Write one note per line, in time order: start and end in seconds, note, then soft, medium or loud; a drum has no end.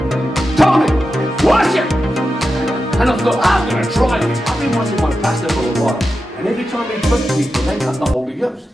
0.00 2.89 C3 medium
0.00 0.19 G3 loud
0.00 2.89 A#3 medium
0.00 0.19 C4 medium
0.00 0.19 D#4 medium
0.00 5.97 D#4 medium
0.00 0.19 A#4 loud
0.00 0.10 C5 medium
0.11 0.28 C3 loud
0.11 0.23 D#5 medium
0.11 closed hi-hat soft
0.37 0.54 C2 loud
0.37 0.70 G3 medium
0.37 0.70 C4 medium
0.37 0.70 D#4 medium
0.37 0.70 A#4 loud
0.37 0.49 A#5 medium
0.37 kick loud
0.37 snare medium
0.37 clap loud
0.37 closed hi-hat medium
0.49 0.61 G5 medium
0.62 0.79 C3 medium
0.62 0.74 D#5 medium
0.62 closed hi-hat medium
0.88 1.05 C2 loud
0.88 1.21 G3 medium
0.88 1.21 C4 medium
0.88 1.21 D#4 medium
0.88 1.00 A#4 loud
0.88 1.22 A#4 loud
0.88 kick loud
0.88 closed hi-hat medium
1.01 1.13 C5 medium
1.13 1.30 C3 loud
1.13 closed hi-hat soft
1.39 1.56 C2 loud
1.39 1.73 G3 loud
1.39 1.73 C4 medium
1.39 1.73 D#4 medium
1.39 1.73 F4 loud
1.39 1.51 A#5 medium
1.39 kick loud
1.39 snare medium
1.39 clap loud
1.39 closed hi-hat medium
1.52 1.64 G5 medium
1.65 1.82 C3 medium
1.65 closed hi-hat medium
1.78 1.90 C5 medium
1.90 1.99 C2 loud
1.90 2.24 G3 loud
1.90 2.24 C4 medium
1.90 2.24 D#4 medium
1.90 2.02 A#4 medium
1.90 2.24 A#4 loud
1.90 kick loud
1.90 closed hi-hat medium
2.03 2.12 C2 loud
2.03 2.15 C5 medium
2.16 2.33 C3 loud
2.16 2.28 D#5 medium
2.16 closed hi-hat soft
2.42 2.59 C2 loud
2.42 2.75 G3 loud
2.42 2.75 C4 medium
2.42 2.75 D#4 medium
2.42 2.75 A#4 loud
2.42 2.54 A#5 medium
2.42 kick loud
2.42 snare medium
2.42 clap loud
2.42 closed hi-hat medium
2.55 2.67 G5 medium
2.67 2.84 C3 loud
2.67 2.80 D#5 medium
2.67 closed hi-hat medium
2.93 3.10 A#1 loud
2.93 5.98 A#2 medium
2.93 3.26 G#3 medium
2.93 5.98 G#3 medium
2.93 3.27 D#4 medium
2.93 3.27 F4 medium
2.93 3.05 G#4 loud
2.93 3.27 A#4 medium
2.93 kick loud
2.93 closed hi-hat medium
2.93 shaker medium
3.06 3.18 A#4 medium
3.06 shaker medium
3.19 3.36 A#2 loud
3.19 closed hi-hat soft
3.19 shaker soft
3.32 shaker medium
3.44 3.61 A#1 loud
3.44 3.78 G#3 loud
3.44 3.78 D#4 medium
3.44 3.78 F4 medium
3.44 3.78 A#4 loud
3.44 3.56 G#5 medium
3.44 kick loud
3.44 snare medium
3.44 clap loud
3.44 closed hi-hat medium
3.44 shaker medium
3.57 3.69 F5 medium
3.57 shaker medium
3.70 3.87 A#2 loud
3.70 closed hi-hat medium
3.70 shaker medium
3.83 3.95 A#4 medium
3.83 shaker medium
3.96 4.04 A#1 loud
3.96 4.29 G#3 loud
3.96 4.29 D#4 medium
3.96 4.29 F4 medium
3.96 4.08 G#4 medium
3.96 4.29 A#4 loud
3.96 kick loud
3.96 closed hi-hat medium
3.96 shaker medium
4.09 4.17 A#1 medium
4.09 4.21 A#4 medium
4.09 shaker medium
4.21 4.38 A#2 loud
4.21 4.33 D#5 medium
4.21 closed hi-hat soft
4.21 shaker soft
4.35 shaker medium
4.47 4.64 A#1 loud
4.47 4.80 G#3 loud
4.47 4.80 D#4 medium
4.47 4.80 F4 medium
4.47 4.81 A#4 loud
4.47 4.59 G#5 medium
4.47 kick loud
4.47 snare medium
4.47 clap loud
4.47 closed hi-hat medium
4.47 shaker medium
4.60 4.72 F5 medium
4.60 shaker soft
4.73 4.89 A#2 loud
4.73 4.85 D#5 medium
4.73 closed hi-hat medium
4.73 shaker medium
4.86 shaker medium
4.98 5.15 A#1 loud
4.98 5.32 G#3 medium
4.98 5.32 D#4 medium
4.98 5.32 F4 medium
4.98 5.10 G#4 loud
4.98 5.32 G#4 medium
4.98 kick loud
4.98 closed hi-hat medium
4.98 riser medium
4.98 shaker medium
5.11 5.23 A#4 medium
5.11 shaker medium
5.24 5.41 A#2 loud
5.24 open hi-hat medium
5.24 shaker medium
5.37 shaker medium
5.49 5.66 A#1 loud
5.49 5.83 G#3 medium
5.49 5.83 D#4 medium
5.49 5.83 F4 medium
5.49 5.83 A#4 loud
5.49 5.62 G#5 medium
5.49 kick loud
5.49 snare medium
5.49 clap loud
5.49 closed hi-hat medium
5.49 shaker medium
5.62 5.74 F5 medium
5.62 shaker medium
5.75 5.92 A#2 loud
5.75 open hi-hat medium
5.75 shaker medium
5.88 6.00 A#4 medium
5.88 shaker medium
6.01 kick loud
6.01 snare loud
7.03 7.20 C2 loud
7.03 8.14 C3 medium
7.03 8.14 D#3 medium
7.03 7.37 G3 medium
7.03 7.37 C4 medium
7.03 7.37 D4 medium
7.03 7.37 D#4 medium
7.03 7.37 C5 loud
7.03 8.14 D5 medium
7.03 kick loud
7.03 closed hi-hat medium
7.03 crash loud
7.03 shaker medium
7.16 shaker medium
7.29 7.46 C3 medium
7.29 open hi-hat medium
7.29 shaker medium
7.42 shaker medium
7.55 7.72 C2 loud
7.55 7.88 G3 medium
7.55 7.88 C4 medium
7.55 7.88 D4 medium
7.55 7.88 D#4 medium
7.55 7.88 C5 loud
7.55 kick loud
7.55 snare medium
7.55 clap loud
7.55 closed hi-hat medium
7.55 shaker medium
7.68 shaker medium
7.80 7.97 C3 loud
7.80 open hi-hat medium
7.80 shaker medium
7.93 shaker soft
7.93 shaker medium
8.06 8.14 C2 loud
8.06 8.14 G3 medium
8.06 8.14 C4 medium
8.06 8.14 D4 medium
8.06 8.14 D#4 medium
8.06 8.14 C5 loud
8.06 kick loud
8.06 closed hi-hat medium
8.06 shaker medium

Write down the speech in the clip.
Tony, worship! And I thought, I'm going to try this. I've been watching my pastor for a while, and every time he touched people, they got the Holy Ghost.